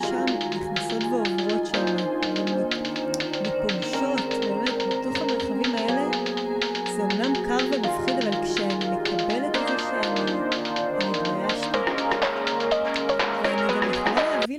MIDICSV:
0, 0, Header, 1, 5, 480
1, 0, Start_track
1, 0, Tempo, 487805
1, 31, Time_signature, 4, 2, 24, 8
1, 14227, End_track
2, 0, Start_track
2, 0, Title_t, "Ambient pad"
2, 0, Program_c, 0, 92
2, 0, Note_on_c, 0, 80, 83
2, 0, Note_on_c, 0, 82, 74
2, 31, Note_on_c, 0, 65, 72
2, 706, Note_off_c, 0, 82, 0
2, 1710, Note_off_c, 0, 80, 0
2, 1710, Note_on_c, 0, 51, 85
2, 1796, Note_on_c, 0, 72, 86
2, 2029, Note_on_c, 0, 82, 90
2, 2178, Note_on_c, 0, 74, 81
2, 2583, Note_off_c, 0, 65, 0
2, 3870, Note_off_c, 0, 74, 0
2, 4327, Note_on_c, 0, 80, 78
2, 4643, Note_off_c, 0, 51, 0
2, 5789, Note_on_c, 0, 66, 74
2, 5790, Note_off_c, 0, 72, 0
2, 7710, Note_off_c, 0, 66, 0
2, 7712, Note_on_c, 0, 65, 80
2, 8386, Note_off_c, 0, 82, 0
2, 9389, Note_on_c, 0, 51, 74
2, 9390, Note_off_c, 0, 80, 0
2, 9737, Note_on_c, 0, 74, 88
2, 9837, Note_on_c, 0, 84, 85
2, 10264, Note_off_c, 0, 65, 0
2, 10361, Note_on_c, 0, 82, 73
2, 11549, Note_off_c, 0, 74, 0
2, 12322, Note_off_c, 0, 51, 0
2, 12423, Note_on_c, 0, 80, 89
2, 13469, Note_off_c, 0, 84, 0
2, 13469, Note_on_c, 0, 66, 90
2, 14227, Note_off_c, 0, 66, 0
2, 14227, Note_off_c, 0, 80, 0
2, 14227, Note_off_c, 0, 82, 0
2, 14227, End_track
3, 0, Start_track
3, 0, Title_t, "Synth pluck"
3, 0, Program_c, 1, 84
3, 11551, Note_on_c, 1, 72, 97
3, 11997, Note_off_c, 1, 72, 0
3, 12031, Note_on_c, 1, 73, 101
3, 12512, Note_on_c, 1, 75, 101
3, 12525, Note_off_c, 1, 73, 0
3, 12856, Note_off_c, 1, 75, 0
3, 12883, Note_on_c, 1, 73, 97
3, 13207, Note_off_c, 1, 73, 0
3, 13230, Note_on_c, 1, 73, 95
3, 13469, Note_on_c, 1, 71, 99
3, 13477, Note_off_c, 1, 73, 0
3, 13951, Note_on_c, 1, 75, 104
3, 13964, Note_off_c, 1, 71, 0
3, 14227, Note_off_c, 1, 75, 0
3, 14227, End_track
4, 0, Start_track
4, 0, Title_t, "Analog polysynth"
4, 0, Program_c, 2, 90
4, 24, Note_on_c, 2, 51, 72
4, 28, Note_on_c, 2, 55, 67
4, 32, Note_on_c, 2, 56, 67
4, 35, Note_on_c, 2, 65, 79
4, 1681, Note_off_c, 2, 51, 0
4, 1683, Note_off_c, 2, 55, 0
4, 1685, Note_off_c, 2, 56, 0
4, 1687, Note_off_c, 2, 65, 0
4, 1704, Note_on_c, 2, 58, 76
4, 1708, Note_on_c, 2, 62, 69
4, 1712, Note_on_c, 2, 63, 69
4, 1716, Note_on_c, 2, 72, 82
4, 3841, Note_off_c, 2, 58, 0
4, 3843, Note_off_c, 2, 62, 0
4, 3845, Note_off_c, 2, 63, 0
4, 3847, Note_off_c, 2, 72, 0
4, 3865, Note_on_c, 2, 56, 76
4, 3868, Note_on_c, 2, 60, 67
4, 3872, Note_on_c, 2, 61, 65
4, 3876, Note_on_c, 2, 70, 80
4, 5761, Note_off_c, 2, 56, 0
4, 5763, Note_off_c, 2, 60, 0
4, 5765, Note_off_c, 2, 61, 0
4, 5767, Note_off_c, 2, 70, 0
4, 5784, Note_on_c, 2, 54, 75
4, 5787, Note_on_c, 2, 58, 68
4, 5791, Note_on_c, 2, 59, 70
4, 5795, Note_on_c, 2, 68, 85
4, 7681, Note_off_c, 2, 54, 0
4, 7683, Note_off_c, 2, 58, 0
4, 7684, Note_off_c, 2, 59, 0
4, 7686, Note_off_c, 2, 68, 0
4, 7703, Note_on_c, 2, 51, 77
4, 7707, Note_on_c, 2, 55, 69
4, 7711, Note_on_c, 2, 56, 65
4, 7715, Note_on_c, 2, 65, 82
4, 9361, Note_off_c, 2, 51, 0
4, 9362, Note_off_c, 2, 55, 0
4, 9364, Note_off_c, 2, 56, 0
4, 9366, Note_off_c, 2, 65, 0
4, 9384, Note_on_c, 2, 58, 77
4, 9388, Note_on_c, 2, 62, 70
4, 9391, Note_on_c, 2, 63, 73
4, 9395, Note_on_c, 2, 72, 86
4, 11521, Note_off_c, 2, 58, 0
4, 11523, Note_off_c, 2, 62, 0
4, 11525, Note_off_c, 2, 63, 0
4, 11526, Note_off_c, 2, 72, 0
4, 11544, Note_on_c, 2, 56, 80
4, 11548, Note_on_c, 2, 58, 77
4, 11552, Note_on_c, 2, 61, 70
4, 11555, Note_on_c, 2, 70, 85
4, 13201, Note_off_c, 2, 56, 0
4, 13203, Note_off_c, 2, 58, 0
4, 13205, Note_off_c, 2, 61, 0
4, 13207, Note_off_c, 2, 70, 0
4, 13227, Note_on_c, 2, 56, 90
4, 13229, Note_on_c, 2, 60, 88
4, 13230, Note_on_c, 2, 61, 85
4, 13232, Note_on_c, 2, 70, 101
4, 13442, Note_off_c, 2, 56, 0
4, 13443, Note_off_c, 2, 60, 0
4, 13444, Note_off_c, 2, 61, 0
4, 13445, Note_off_c, 2, 70, 0
4, 13464, Note_on_c, 2, 54, 81
4, 13468, Note_on_c, 2, 56, 73
4, 13471, Note_on_c, 2, 59, 75
4, 13475, Note_on_c, 2, 68, 85
4, 14227, Note_off_c, 2, 54, 0
4, 14227, Note_off_c, 2, 56, 0
4, 14227, Note_off_c, 2, 59, 0
4, 14227, Note_off_c, 2, 68, 0
4, 14227, End_track
5, 0, Start_track
5, 0, Title_t, "Drums"
5, 30, Note_on_c, 9, 42, 50
5, 128, Note_off_c, 9, 42, 0
5, 270, Note_on_c, 9, 46, 105
5, 369, Note_off_c, 9, 46, 0
5, 401, Note_on_c, 9, 42, 63
5, 499, Note_off_c, 9, 42, 0
5, 510, Note_on_c, 9, 42, 48
5, 609, Note_off_c, 9, 42, 0
5, 751, Note_on_c, 9, 46, 106
5, 849, Note_off_c, 9, 46, 0
5, 882, Note_on_c, 9, 42, 61
5, 981, Note_off_c, 9, 42, 0
5, 991, Note_on_c, 9, 42, 51
5, 1089, Note_off_c, 9, 42, 0
5, 1230, Note_on_c, 9, 46, 101
5, 1329, Note_off_c, 9, 46, 0
5, 1361, Note_on_c, 9, 42, 60
5, 1460, Note_off_c, 9, 42, 0
5, 1470, Note_on_c, 9, 42, 48
5, 1568, Note_off_c, 9, 42, 0
5, 1710, Note_on_c, 9, 46, 104
5, 1809, Note_off_c, 9, 46, 0
5, 1841, Note_on_c, 9, 42, 61
5, 1939, Note_off_c, 9, 42, 0
5, 1950, Note_on_c, 9, 42, 50
5, 2049, Note_off_c, 9, 42, 0
5, 2190, Note_on_c, 9, 46, 103
5, 2288, Note_off_c, 9, 46, 0
5, 2321, Note_on_c, 9, 42, 59
5, 2420, Note_off_c, 9, 42, 0
5, 2431, Note_on_c, 9, 42, 49
5, 2529, Note_off_c, 9, 42, 0
5, 2671, Note_on_c, 9, 46, 104
5, 2769, Note_off_c, 9, 46, 0
5, 2802, Note_on_c, 9, 42, 59
5, 2900, Note_off_c, 9, 42, 0
5, 2910, Note_on_c, 9, 42, 50
5, 3009, Note_off_c, 9, 42, 0
5, 3150, Note_on_c, 9, 46, 102
5, 3248, Note_off_c, 9, 46, 0
5, 3281, Note_on_c, 9, 42, 57
5, 3379, Note_off_c, 9, 42, 0
5, 3390, Note_on_c, 9, 42, 49
5, 3489, Note_off_c, 9, 42, 0
5, 3630, Note_on_c, 9, 46, 102
5, 3729, Note_off_c, 9, 46, 0
5, 3761, Note_on_c, 9, 42, 61
5, 3859, Note_off_c, 9, 42, 0
5, 3870, Note_on_c, 9, 42, 48
5, 3968, Note_off_c, 9, 42, 0
5, 4110, Note_on_c, 9, 46, 99
5, 4208, Note_off_c, 9, 46, 0
5, 4241, Note_on_c, 9, 42, 62
5, 4340, Note_off_c, 9, 42, 0
5, 4350, Note_on_c, 9, 42, 48
5, 4449, Note_off_c, 9, 42, 0
5, 4590, Note_on_c, 9, 46, 104
5, 4688, Note_off_c, 9, 46, 0
5, 4721, Note_on_c, 9, 42, 60
5, 4820, Note_off_c, 9, 42, 0
5, 4831, Note_on_c, 9, 42, 49
5, 4929, Note_off_c, 9, 42, 0
5, 5070, Note_on_c, 9, 46, 97
5, 5168, Note_off_c, 9, 46, 0
5, 5201, Note_on_c, 9, 42, 60
5, 5300, Note_off_c, 9, 42, 0
5, 5310, Note_on_c, 9, 42, 48
5, 5409, Note_off_c, 9, 42, 0
5, 5550, Note_on_c, 9, 46, 99
5, 5649, Note_off_c, 9, 46, 0
5, 5681, Note_on_c, 9, 42, 60
5, 5779, Note_off_c, 9, 42, 0
5, 5790, Note_on_c, 9, 42, 54
5, 5888, Note_off_c, 9, 42, 0
5, 6030, Note_on_c, 9, 46, 99
5, 6128, Note_off_c, 9, 46, 0
5, 6161, Note_on_c, 9, 42, 66
5, 6259, Note_off_c, 9, 42, 0
5, 6270, Note_on_c, 9, 42, 49
5, 6368, Note_off_c, 9, 42, 0
5, 6510, Note_on_c, 9, 46, 96
5, 6608, Note_off_c, 9, 46, 0
5, 6641, Note_on_c, 9, 42, 61
5, 6739, Note_off_c, 9, 42, 0
5, 6749, Note_on_c, 9, 42, 49
5, 6848, Note_off_c, 9, 42, 0
5, 6989, Note_on_c, 9, 46, 97
5, 7088, Note_off_c, 9, 46, 0
5, 7120, Note_on_c, 9, 42, 65
5, 7219, Note_off_c, 9, 42, 0
5, 7229, Note_on_c, 9, 42, 50
5, 7328, Note_off_c, 9, 42, 0
5, 7470, Note_on_c, 9, 46, 99
5, 7568, Note_off_c, 9, 46, 0
5, 7600, Note_on_c, 9, 42, 59
5, 7699, Note_off_c, 9, 42, 0
5, 7709, Note_on_c, 9, 42, 53
5, 7808, Note_off_c, 9, 42, 0
5, 7949, Note_on_c, 9, 46, 99
5, 8048, Note_off_c, 9, 46, 0
5, 8081, Note_on_c, 9, 42, 66
5, 8179, Note_off_c, 9, 42, 0
5, 8190, Note_on_c, 9, 42, 52
5, 8288, Note_off_c, 9, 42, 0
5, 8430, Note_on_c, 9, 46, 94
5, 8528, Note_off_c, 9, 46, 0
5, 8561, Note_on_c, 9, 42, 62
5, 8659, Note_off_c, 9, 42, 0
5, 8669, Note_on_c, 9, 42, 54
5, 8768, Note_off_c, 9, 42, 0
5, 8909, Note_on_c, 9, 46, 100
5, 9008, Note_off_c, 9, 46, 0
5, 9040, Note_on_c, 9, 42, 64
5, 9139, Note_off_c, 9, 42, 0
5, 9150, Note_on_c, 9, 42, 53
5, 9248, Note_off_c, 9, 42, 0
5, 9389, Note_on_c, 9, 46, 98
5, 9488, Note_off_c, 9, 46, 0
5, 9520, Note_on_c, 9, 42, 63
5, 9618, Note_off_c, 9, 42, 0
5, 9629, Note_on_c, 9, 42, 57
5, 9728, Note_off_c, 9, 42, 0
5, 9869, Note_on_c, 9, 46, 99
5, 9968, Note_off_c, 9, 46, 0
5, 10000, Note_on_c, 9, 42, 68
5, 10099, Note_off_c, 9, 42, 0
5, 10110, Note_on_c, 9, 42, 56
5, 10208, Note_off_c, 9, 42, 0
5, 10349, Note_on_c, 9, 46, 99
5, 10448, Note_off_c, 9, 46, 0
5, 10480, Note_on_c, 9, 46, 55
5, 10579, Note_off_c, 9, 46, 0
5, 10590, Note_on_c, 9, 42, 53
5, 10688, Note_off_c, 9, 42, 0
5, 10829, Note_on_c, 9, 46, 94
5, 10928, Note_off_c, 9, 46, 0
5, 10961, Note_on_c, 9, 42, 65
5, 11059, Note_off_c, 9, 42, 0
5, 11070, Note_on_c, 9, 42, 53
5, 11168, Note_off_c, 9, 42, 0
5, 11310, Note_on_c, 9, 46, 96
5, 11408, Note_off_c, 9, 46, 0
5, 11441, Note_on_c, 9, 42, 67
5, 11539, Note_off_c, 9, 42, 0
5, 11549, Note_on_c, 9, 42, 67
5, 11549, Note_on_c, 9, 82, 48
5, 11550, Note_on_c, 9, 51, 91
5, 11647, Note_off_c, 9, 82, 0
5, 11648, Note_off_c, 9, 42, 0
5, 11648, Note_off_c, 9, 51, 0
5, 11678, Note_on_c, 9, 82, 24
5, 11680, Note_on_c, 9, 37, 75
5, 11777, Note_off_c, 9, 82, 0
5, 11779, Note_off_c, 9, 37, 0
5, 11789, Note_on_c, 9, 46, 100
5, 11790, Note_on_c, 9, 51, 64
5, 11790, Note_on_c, 9, 82, 88
5, 11888, Note_off_c, 9, 46, 0
5, 11889, Note_off_c, 9, 51, 0
5, 11889, Note_off_c, 9, 82, 0
5, 11917, Note_on_c, 9, 82, 42
5, 11921, Note_on_c, 9, 37, 76
5, 11921, Note_on_c, 9, 42, 53
5, 12015, Note_off_c, 9, 82, 0
5, 12019, Note_off_c, 9, 37, 0
5, 12019, Note_off_c, 9, 42, 0
5, 12022, Note_on_c, 9, 51, 91
5, 12026, Note_on_c, 9, 38, 117
5, 12029, Note_on_c, 9, 42, 66
5, 12032, Note_on_c, 9, 39, 123
5, 12040, Note_on_c, 9, 82, 54
5, 12121, Note_off_c, 9, 51, 0
5, 12125, Note_off_c, 9, 38, 0
5, 12128, Note_off_c, 9, 42, 0
5, 12131, Note_off_c, 9, 39, 0
5, 12138, Note_off_c, 9, 82, 0
5, 12156, Note_on_c, 9, 38, 37
5, 12162, Note_on_c, 9, 82, 24
5, 12255, Note_off_c, 9, 38, 0
5, 12260, Note_off_c, 9, 82, 0
5, 12269, Note_on_c, 9, 46, 104
5, 12271, Note_on_c, 9, 51, 62
5, 12274, Note_on_c, 9, 82, 84
5, 12368, Note_off_c, 9, 46, 0
5, 12369, Note_off_c, 9, 51, 0
5, 12372, Note_off_c, 9, 82, 0
5, 12397, Note_on_c, 9, 82, 36
5, 12401, Note_on_c, 9, 42, 53
5, 12402, Note_on_c, 9, 38, 36
5, 12496, Note_off_c, 9, 82, 0
5, 12499, Note_off_c, 9, 42, 0
5, 12501, Note_off_c, 9, 38, 0
5, 12507, Note_on_c, 9, 51, 93
5, 12510, Note_on_c, 9, 42, 72
5, 12510, Note_on_c, 9, 82, 45
5, 12605, Note_off_c, 9, 51, 0
5, 12608, Note_off_c, 9, 82, 0
5, 12609, Note_off_c, 9, 42, 0
5, 12642, Note_on_c, 9, 82, 27
5, 12646, Note_on_c, 9, 38, 57
5, 12740, Note_off_c, 9, 82, 0
5, 12745, Note_off_c, 9, 38, 0
5, 12748, Note_on_c, 9, 51, 61
5, 12750, Note_on_c, 9, 46, 101
5, 12753, Note_on_c, 9, 82, 81
5, 12847, Note_off_c, 9, 51, 0
5, 12848, Note_off_c, 9, 46, 0
5, 12851, Note_off_c, 9, 82, 0
5, 12880, Note_on_c, 9, 82, 42
5, 12881, Note_on_c, 9, 42, 53
5, 12978, Note_off_c, 9, 82, 0
5, 12979, Note_off_c, 9, 42, 0
5, 12989, Note_on_c, 9, 38, 106
5, 12990, Note_on_c, 9, 42, 71
5, 12990, Note_on_c, 9, 51, 91
5, 12990, Note_on_c, 9, 82, 49
5, 12993, Note_on_c, 9, 39, 123
5, 13088, Note_off_c, 9, 38, 0
5, 13088, Note_off_c, 9, 42, 0
5, 13088, Note_off_c, 9, 82, 0
5, 13089, Note_off_c, 9, 51, 0
5, 13091, Note_off_c, 9, 39, 0
5, 13125, Note_on_c, 9, 82, 28
5, 13224, Note_off_c, 9, 82, 0
5, 13230, Note_on_c, 9, 37, 79
5, 13230, Note_on_c, 9, 46, 98
5, 13231, Note_on_c, 9, 38, 46
5, 13231, Note_on_c, 9, 82, 101
5, 13232, Note_on_c, 9, 51, 70
5, 13328, Note_off_c, 9, 37, 0
5, 13328, Note_off_c, 9, 46, 0
5, 13329, Note_off_c, 9, 38, 0
5, 13330, Note_off_c, 9, 82, 0
5, 13331, Note_off_c, 9, 51, 0
5, 13360, Note_on_c, 9, 42, 52
5, 13360, Note_on_c, 9, 82, 39
5, 13459, Note_off_c, 9, 42, 0
5, 13459, Note_off_c, 9, 82, 0
5, 13469, Note_on_c, 9, 42, 69
5, 13471, Note_on_c, 9, 82, 50
5, 13473, Note_on_c, 9, 51, 83
5, 13567, Note_off_c, 9, 42, 0
5, 13570, Note_off_c, 9, 82, 0
5, 13571, Note_off_c, 9, 51, 0
5, 13599, Note_on_c, 9, 82, 25
5, 13600, Note_on_c, 9, 37, 77
5, 13698, Note_off_c, 9, 37, 0
5, 13698, Note_off_c, 9, 82, 0
5, 13709, Note_on_c, 9, 46, 104
5, 13716, Note_on_c, 9, 51, 61
5, 13719, Note_on_c, 9, 82, 93
5, 13807, Note_off_c, 9, 46, 0
5, 13815, Note_off_c, 9, 51, 0
5, 13817, Note_off_c, 9, 82, 0
5, 13841, Note_on_c, 9, 37, 75
5, 13841, Note_on_c, 9, 42, 55
5, 13843, Note_on_c, 9, 82, 39
5, 13844, Note_on_c, 9, 39, 40
5, 13939, Note_off_c, 9, 37, 0
5, 13939, Note_off_c, 9, 42, 0
5, 13941, Note_off_c, 9, 82, 0
5, 13942, Note_off_c, 9, 39, 0
5, 13949, Note_on_c, 9, 42, 68
5, 13951, Note_on_c, 9, 51, 81
5, 13952, Note_on_c, 9, 38, 104
5, 13953, Note_on_c, 9, 39, 126
5, 13953, Note_on_c, 9, 82, 50
5, 14048, Note_off_c, 9, 42, 0
5, 14049, Note_off_c, 9, 51, 0
5, 14051, Note_off_c, 9, 38, 0
5, 14051, Note_off_c, 9, 39, 0
5, 14052, Note_off_c, 9, 82, 0
5, 14077, Note_on_c, 9, 82, 25
5, 14081, Note_on_c, 9, 38, 52
5, 14175, Note_off_c, 9, 82, 0
5, 14179, Note_off_c, 9, 38, 0
5, 14188, Note_on_c, 9, 51, 71
5, 14189, Note_on_c, 9, 46, 112
5, 14192, Note_on_c, 9, 82, 97
5, 14227, Note_off_c, 9, 46, 0
5, 14227, Note_off_c, 9, 51, 0
5, 14227, Note_off_c, 9, 82, 0
5, 14227, End_track
0, 0, End_of_file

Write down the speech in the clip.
שם נכנסות ועוברות ומות... ופוגשות, ואני אומרת, בתוך המרחבים האלה, זה אמנם קר ומפחיד, אבל כשאני מקבלת את זה שאני אני התביישתי, ואני גם יכולה להביא